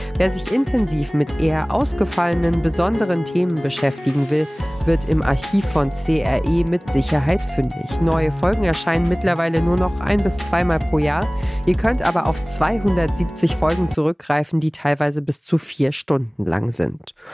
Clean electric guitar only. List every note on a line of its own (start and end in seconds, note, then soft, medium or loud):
0.00 0.23 A4 medium
0.26 0.43 F#4 medium
0.47 0.63 G#4 medium
0.67 0.84 F#4 medium
0.87 1.04 F4 medium
1.09 1.26 F#4 medium
1.29 1.46 G#4 loud
1.49 1.88 G#4 medium
1.92 2.09 F4 medium
2.12 2.29 G#4 medium
2.33 2.50 F#4 medium
2.53 2.70 F4 medium
2.74 2.91 G#4 medium
2.95 3.12 G#4 loud
3.16 3.54 G#4 medium
3.57 3.74 F4 medium
3.78 3.95 G#4 medium
3.98 4.15 F#4 medium
4.18 4.35 F4 medium
4.39 4.56 G#4 medium
4.60 4.77 B5 loud
4.80 5.19 A5 medium
5.22 5.39 F#5 medium
5.43 5.60 G#5 medium
5.63 5.80 F#5 medium
5.84 6.01 F5 medium
6.05 6.22 F#5 medium
6.26 6.43 B5 loud
6.46 6.85 A5 medium
6.88 7.05 F#5 medium
7.09 7.25 G#5 medium
7.29 7.46 F#5 medium
7.49 7.66 F5 medium
7.71 7.88 F#5 medium
7.91 8.08 G#5 loud
8.11 8.51 G#5 medium
8.54 8.71 F5 medium
8.74 8.91 G#5 medium
8.95 9.12 F#5 medium
9.15 9.32 F5 medium
9.36 9.53 G#5 medium
9.57 9.74 G#5 loud
9.78 10.16 G#5 medium
10.19 10.36 F5 medium
10.40 10.57 G#5 medium
10.60 10.77 F#5 medium
10.80 10.98 F5 medium
11.02 11.19 G#5 medium
11.22 11.39 B5 loud
11.42 11.82 A5 medium
11.84 12.01 F#5 medium
12.06 12.22 G#5 medium
12.26 12.43 F#5 medium
12.47 12.63 F5 medium
12.68 12.84 F#5 medium
12.88 13.05 B5 loud
13.09 13.47 A5 loud
13.50 13.67 F#5 medium
13.71 13.88 G#5 medium
13.91 13.95 F#5 medium